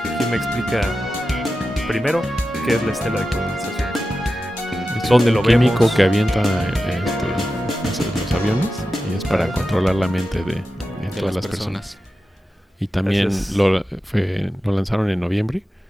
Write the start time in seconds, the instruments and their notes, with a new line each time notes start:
Already playing: analog synth pad F#3 G#3 A#3 G#4, grand piano A#3 F4 F#4 G#4 C#5, analog synth lead F5
0.04 slap bass D#2, snare, closed hi-hat, high conga
0.20 snare, muted conga
0.36 slap bass C#2, high conga
0.52 slap bass C#2, closed hi-hat, muted conga, low conga
0.67 slap bass C2, snare, closed hi-hat
0.81 slap bass B1, analog synth pad C#3 B3 D#4, grand piano B3 D#4 F#4 G#4 C#5, analog synth lead F#5, kick, closed hi-hat, muted conga, low conga
1.14 snare, closed hi-hat, muted conga, high conga
1.25 analog synth lead F5, closed hi-hat
1.29 slap bass B2, kick
1.45 analog synth lead D#5, snare, muted conga, high conga
1.60 slap bass B1, closed hi-hat
1.76 slap bass B2, kick, snare, closed hi-hat, muted conga, low conga
1.92 closed hi-hat
2.07 analog synth lead C#5, closed hi-hat
2.23 slap bass C#2, closed hi-hat
2.38 kick, closed hi-hat, high conga
2.54 slap bass D#2, snare, closed hi-hat, high conga
2.69 slap bass C#2, grand piano B3 C#4 D#4 G#4 C#5, analog synth pad F4, analog synth lead D#5, snare
2.77 grand piano F4
2.86 high conga
3.01 slap bass G1, analog synth lead F5, closed hi-hat, muted conga, low conga
3.16 snare, closed hi-hat
3.31 slap bass F#1, analog synth pad F#3 F#4 A#4, grand piano A#3 C#4 F#4 G#4 C#5, kick, closed hi-hat, low conga
3.48 closed hi-hat
3.63 snare, closed hi-hat, muted conga, high conga
3.79 slap bass F#2, kick, closed hi-hat
3.94 analog synth lead G#5, snare, muted conga, high conga
4.10 slap bass F#1, closed hi-hat
4.25 slap bass F#2, kick, closed hi-hat, muted conga, low conga
4.42 closed hi-hat
4.57 analog synth lead F#5, closed hi-hat
4.72 slap bass F2, closed hi-hat
4.87 closed hi-hat, high conga
5.03 slap bass D#2, snare, closed hi-hat, high conga
5.19 analog synth lead C#5, snare
5.35 slap bass C#2, closed hi-hat, high conga
5.49 slap bass G#1, analog synth pad C3 F#3 F5, grand piano A#3 F4 F#4 G#4 C5, analog synth lead F5, kick, closed hi-hat, low conga
5.66 slap bass A1, snare, closed hi-hat
5.81 slap bass G#1, analog synth lead F5, closed hi-hat, muted conga, low conga
6.13 snare, closed hi-hat, high conga
6.28 slap bass G#2, kick, closed hi-hat
6.44 snare, muted conga, high conga
6.59 slap bass G#1, closed hi-hat
6.75 slap bass G#2, analog synth lead D#5, kick, closed hi-hat, low conga
6.90 analog synth lead F5, closed hi-hat
7.05 slap bass C#2, analog synth pad D#3 B3, grand piano B3 D#4 F4 A#4 C#5, snare
7.22 slap bass B1
7.38 slap bass C#2, snare, muted conga, high conga
7.53 slap bass B1, high conga
7.69 snare, muted conga
7.84 slap bass A1, snare, high conga
8.00 slap bass G#1, snare, low conga
8.15 slap bass G1, snare
8.30 slap bass F#1, analog synth pad F#3 G#3 A#3 G#4, grand piano A#3 F4 F#4 G#4 B4, kick, crash, muted conga, low conga
8.39 grand piano C#5
8.46 closed hi-hat
8.62 closed hi-hat, high conga
8.77 slap bass G#1, closed hi-hat
8.93 snare, high conga
9.09 closed hi-hat
9.25 slap bass F1, analog synth lead F5, kick, snare, closed hi-hat, muted conga, low conga
9.40 closed hi-hat
9.56 slap bass F#1, analog synth lead D#5, kick, closed hi-hat
9.72 closed hi-hat
9.87 slap bass G#1, analog synth lead C#5, kick, closed hi-hat
10.02 analog synth lead A#4, snare, closed hi-hat, high conga
10.18 snare, muted conga
10.33 kick, closed hi-hat, high conga
10.49 slap bass C2, closed hi-hat, low conga
10.65 closed hi-hat
10.80 slap bass B1, analog synth pad C#3 B3 D#4, grand piano B3 D#4 F#4 G#4 C#5, kick, closed hi-hat, low conga
11.12 slap bass B1, snare, closed hi-hat, muted conga, high conga
11.27 closed hi-hat
11.43 snare, high conga
11.59 closed hi-hat
11.74 slap bass A#1, analog synth lead F5, closed hi-hat, low conga
11.90 closed hi-hat
12.05 slap bass B1, analog synth lead D#5, kick, closed hi-hat, muted conga
12.36 slap bass A#1, kick, closed hi-hat, muted conga
12.52 snare, closed hi-hat, high conga
12.67 slap bass C#2, grand piano B3 C#4 F4 G#4 B4, analog synth pad F4, analog synth lead F5, snare
12.75 grand piano C#5
12.83 slap bass F2, high conga
12.99 slap bass D#2, mid tom, low conga
13.15 slap bass D2, floor tom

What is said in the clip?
¿Quién me explica primero qué es la estela de condensación? Es ¿Dónde un lo químico vemos? que avienta eh, este, los, aviones y es para Ajá. controlar la mente de, de De todas las las personas. personas. Y también es- lo, fue- lo lanzaron en noviembre